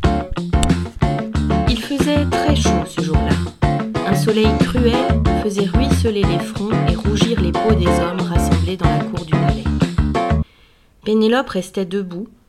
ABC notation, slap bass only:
X:1
M:4/4
L:1/16
Q:1/4=92
K:Clyd
V:1 name="Slap bass" clef=bass
D,, z2 D,, ^E,, z D, z D,,2 z3 E,, z _E,, | D,, z2 D,, ^E,, z D, z2 D, z D,, z D,, z _E,, | D,, z2 D,, ^E,, z D, z2 D, z D,, z D,, z _E,, | D,, z2 D,, ^E,, z D, z2 D, z D,, z D,, z _E,, |]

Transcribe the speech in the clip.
Il faisait très chaud ce jour-là. Un soleil cruel faisait ruisseler les fronts et rougir les peaux des hommes rassemblés dans la cour du palais. Pénélope restait debout,